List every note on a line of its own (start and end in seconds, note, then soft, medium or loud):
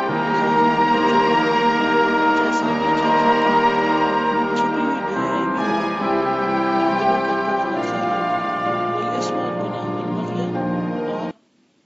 0.00 0.11 C3 medium
0.00 0.11 E3 medium
0.00 0.11 G3 medium
0.00 0.11 C4 medium
0.00 0.12 C4 medium
0.00 0.11 E4 medium
0.00 0.12 E4 medium
0.00 0.12 C5 medium
0.00 0.12 E5 medium
0.07 2.58 D#2 medium
0.07 0.84 D#2 medium
0.07 2.61 D#3 medium
0.07 2.58 D#3 medium
0.07 1.32 D#3 loud
0.07 5.09 G3 loud
0.07 2.58 A#3 loud
0.07 0.29 A#3 medium
0.07 5.10 D#4 loud
0.07 0.29 D#4 medium
0.07 0.94 A#4 loud
0.07 2.59 A#4 loud
0.07 2.35 A#5 loud
0.07 2.60 A#5 loud
0.30 0.51 G3 medium
0.30 1.98 A#3 medium
0.30 0.52 G4 medium
0.51 0.73 A#3 medium
0.51 2.19 D#4 medium
0.51 0.73 D#4 medium
0.73 0.94 G3 medium
0.73 0.94 G4 medium
0.92 1.69 D#2 loud
0.92 1.74 G3 medium
0.92 1.74 A#3 medium
0.92 1.14 A#3 medium
0.92 1.75 D#4 medium
0.92 1.14 D#4 medium
0.92 3.45 A#4 medium
0.92 1.33 C5 loud
1.14 1.36 G3 medium
1.14 1.36 G4 medium
1.14 1.56 D#5 medium
1.33 1.58 A#3 medium
1.33 1.58 D#4 medium
1.33 2.59 A#4 loud
1.57 1.78 G3 medium
1.57 1.78 G4 medium
1.57 3.67 D#5 medium
1.79 2.53 D#2 medium
1.79 2.59 G3 medium
1.79 1.98 A#3 medium
1.79 2.59 A#3 medium
1.79 1.98 D#4 medium
1.79 2.59 D#4 medium
1.99 2.21 G3 medium
1.99 2.41 A#3 medium
1.99 2.21 G4 medium
2.20 2.42 A#3 medium
2.20 2.83 D#4 medium
2.20 2.42 D#4 medium
2.42 2.63 G3 medium
2.42 3.03 A#3 medium
2.42 2.63 G4 medium
2.61 5.10 D#2 medium
2.61 3.37 D#2 loud
2.61 5.18 D#3 medium
2.61 5.11 D#3 medium
2.61 5.10 A#3 loud
2.61 2.83 A#3 medium
2.61 2.82 D#4 medium
2.61 5.11 A#4 loud
2.61 3.05 D#5 loud
2.61 5.10 A#5 loud
2.61 5.11 A#5 loud
2.84 3.05 G3 medium
2.84 4.72 D#4 medium
2.84 3.05 G4 medium
3.03 4.51 A#3 medium
3.03 3.26 A#3 medium
3.03 3.26 D#4 medium
3.03 3.48 C5 loud
3.27 3.47 G3 medium
3.27 3.47 G4 medium
3.46 4.21 D#2 medium
3.46 4.26 G3 medium
3.46 4.26 A#3 medium
3.46 3.66 A#3 medium
3.46 4.26 D#4 medium
3.46 3.67 D#4 medium
3.46 3.89 A#4 medium
3.46 5.18 A#4 medium
3.68 3.88 G3 medium
3.68 3.88 G4 medium
3.68 4.08 D#5 medium
3.87 4.09 A#3 medium
3.87 4.09 D#4 medium
3.87 4.34 C5 medium
4.10 4.30 G3 medium
4.10 4.30 G4 medium
4.10 5.18 D#5 medium
4.30 5.05 D#2 medium
4.30 5.11 G3 medium
4.30 5.11 A#3 medium
4.30 4.50 A#3 medium
4.30 4.50 D#4 medium
4.30 5.11 D#4 medium
4.30 4.88 A#4 loud
4.52 4.73 G3 medium
4.52 4.93 A#3 medium
4.52 4.73 G4 medium
4.73 4.94 A#3 medium
4.73 4.94 D#4 medium
4.73 5.18 D#4 medium
4.94 5.16 G3 medium
4.94 5.18 A#3 medium
4.94 5.16 G4 medium
5.12 7.72 C2 medium
5.12 5.90 C2 medium
5.12 7.80 C3 medium
5.12 7.72 C3 medium
5.12 7.70 E3 medium
5.12 7.70 E4 loud
5.12 5.35 E4 medium
5.12 5.59 C5 loud
5.16 5.35 E3 medium
5.36 7.79 E3 medium
5.36 5.57 G3 medium
5.36 5.58 G4 medium
5.56 5.79 E3 medium
5.56 5.96 G#3 loud
5.56 7.29 C4 medium
5.56 5.79 E4 medium
5.56 5.96 G#4 medium
5.56 6.04 D5 medium
5.56 5.96 G#5 loud
5.56 6.04 G#5 medium
5.78 6.00 G3 medium
5.78 6.86 E4 medium
5.78 6.00 G4 medium
5.99 6.76 C2 medium
5.99 6.20 E3 medium
5.99 7.75 G3 medium
5.99 6.82 G3 medium
5.99 6.82 C4 medium
5.99 6.20 E4 medium
5.99 6.83 E4 medium
5.99 7.79 G4 medium
5.99 7.75 G4 medium
5.99 6.89 E5 medium
5.99 7.76 G5 loud
5.99 7.77 G5 medium
6.21 6.42 G3 medium
6.21 6.42 G4 medium
6.21 6.64 C5 medium
6.43 6.65 E3 medium
6.43 6.64 E4 medium
6.43 7.79 E5 medium
6.64 6.86 G3 medium
6.64 6.86 G4 medium
6.64 7.79 C5 medium
6.86 7.65 C2 medium
6.86 7.06 E3 medium
6.86 7.72 G3 medium
6.86 7.72 C4 medium
6.86 7.06 E4 medium
6.86 7.79 E4 medium
6.86 7.72 E4 medium
6.86 7.76 C5 medium
7.08 7.30 G3 medium
7.08 7.51 G3 medium
7.08 7.30 G4 medium
7.29 7.52 E3 medium
7.29 7.79 C4 medium
7.29 7.52 E4 medium
7.52 7.75 G3 medium
7.52 7.79 G3 medium
7.52 7.75 G4 medium
7.73 10.50 A#1 medium
7.73 8.56 A#1 medium
7.73 10.58 A#2 medium
7.73 10.50 A#2 medium
7.73 9.59 F3 medium
7.73 10.16 G#3 medium
7.73 7.95 A#3 medium
7.73 7.95 D4 medium
7.73 9.10 F4 medium
7.73 10.16 D5 medium
7.73 10.04 D5 medium
7.73 9.10 F5 medium
7.77 7.83 A#2 soft
7.77 9.56 F5 medium
7.84 7.91 A#2 soft
7.92 7.99 A#2 soft
7.92 8.20 G#3 medium
7.92 8.20 F4 medium
7.98 8.07 A#2 soft
7.98 9.81 F3 medium
8.08 8.14 A#2 soft
8.15 8.22 A#2 soft
8.15 8.43 D4 medium
8.19 8.30 A#2 soft
8.19 8.43 A#3 medium
8.19 10.58 A#3 medium
8.31 8.38 A#2 soft
8.40 8.45 A#2 soft
8.40 8.65 G#3 medium
8.40 8.65 F4 medium
8.40 9.57 F4 medium
8.47 8.54 A#2 soft
8.55 8.61 A#2 medium
8.62 8.69 A#2 medium
8.62 8.87 A#3 medium
8.62 8.87 D4 medium
8.62 10.58 G#4 medium
8.62 9.55 D5 medium
8.67 9.48 A#1 medium
8.67 9.55 G#3 soft
8.67 9.55 F4 medium
8.71 8.78 A#2 medium
8.79 8.85 A#2 medium
8.86 8.93 A#2 medium
8.86 9.11 G#3 soft
8.86 9.11 F4 medium
8.86 9.34 D5 medium
8.94 9.01 A#2 medium
9.02 9.09 A#2 medium
9.09 9.18 A#2 medium
9.09 9.34 A#3 medium
9.09 9.34 D4 medium
9.09 9.55 D#4 medium
9.09 9.56 G#4 medium
9.09 10.58 F5 medium
9.13 9.56 C5 medium
9.20 9.26 A#2 medium
9.28 9.34 A#2 medium
9.33 9.41 A#2 medium
9.33 9.58 G#3 medium
9.33 9.57 F4 soft
9.33 10.58 D5 medium
9.42 9.49 A#2 medium
9.51 9.57 A#2 medium
9.58 10.43 A#1 medium
9.58 9.66 A#2 medium
9.58 10.50 G#3 soft
9.58 9.80 A#3 medium
9.58 9.80 D4 medium
9.58 10.50 D4 soft
9.58 10.58 F4 medium
9.58 10.51 F4 medium
9.58 10.55 F4 medium
9.58 10.55 A#4 medium
9.58 10.51 D5 medium
9.67 9.74 A#2 medium
9.75 9.82 A#2 medium
9.80 9.90 A#2 medium
9.80 10.31 F3 medium
9.80 10.06 G#3 soft
9.80 10.06 F4 soft
9.91 9.98 A#2 loud
9.99 10.07 A#2 loud
10.05 10.15 A#2 loud
10.05 10.30 A#3 medium
10.05 10.30 D4 medium
10.05 10.58 D4 medium
10.17 10.23 A#2 loud
10.24 10.30 A#2 loud
10.29 10.38 A#2 loud
10.29 10.58 F3 soft
10.29 10.53 G#3 medium
10.29 10.53 F4 medium
10.40 10.47 A#2 loud
10.54 11.31 D#2 medium
10.54 11.31 D#3 medium
10.54 11.31 D#4 medium
10.54 11.31 A#4 medium
10.54 11.00 C5 medium
10.54 11.31 D#5 medium
10.54 11.31 G5 medium
10.58 11.31 A#3 medium
10.76 11.31 A#3 soft
10.76 11.11 D#4 soft
10.97 11.31 A#3 soft
10.97 11.31 D#4 soft
10.97 11.31 A#4 medium
11.20 11.31 D#4 soft
11.20 11.31 G4 soft